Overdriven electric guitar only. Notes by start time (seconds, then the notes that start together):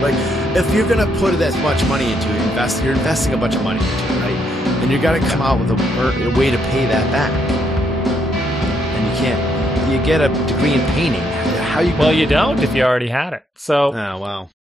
Already playing: E3 B3 E4 G4
1.53 B3 E4 G4
1.57 E3
1.80 A2 E3 A3 C4
1.84 E4
3.78 B2 F#3 B3
3.82 D4
5.77 B2 F#3 B3
5.82 D4
6.35 E3 G3 B3
6.39 E4
8.32 G3 B3 E4
8.37 E3
8.61 E3 G3 B3
8.66 E4
10.59 G3 B3 E4
10.63 E3
10.87 A2 E3 A3 C4
10.92 E4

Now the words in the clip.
Like, if you're gonna put this much money into it, invest, you're investing a bunch of money into it, right? And you got to come out with a, a way to pay that back. And you can't. You, get a degree in painting. How you? Well you don't if you already had it so Oh wow.